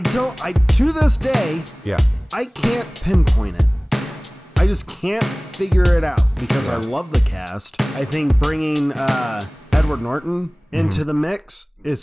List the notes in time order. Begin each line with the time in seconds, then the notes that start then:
0.05 snare, closed hi-hat
0.38 closed hi-hat, shaker
0.56 kick
0.69 kick, closed hi-hat
1.01 kick, shaker
1.21 snare
1.34 snare, closed hi-hat
1.66 shaker
1.98 kick, closed hi-hat
2.31 shaker
2.63 snare, closed hi-hat
2.96 closed hi-hat, shaker
3.14 kick
3.27 kick, closed hi-hat
3.59 kick, shaker
3.92 snare, closed hi-hat
4.24 shaker
4.56 kick, closed hi-hat
4.89 shaker
5.21 snare, closed hi-hat
5.54 closed hi-hat, shaker
5.72 kick
5.85 kick, closed hi-hat
6.17 kick, shaker
6.37 snare
6.50 snare, closed hi-hat
6.82 shaker
7.15 kick, closed hi-hat
7.47 shaker
7.79 snare, closed hi-hat
8.12 closed hi-hat, shaker
8.30 kick
8.43 closed hi-hat
8.76 closed hi-hat, shaker
8.95 snare
9.08 snare, closed hi-hat
9.40 shaker
9.73 kick, snare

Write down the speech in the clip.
don't. I to this day Yeah. I can't pinpoint it. I just can't figure it out because I love the cast. I think bringing uh, Edward Norton into Mm-hmm. the mix is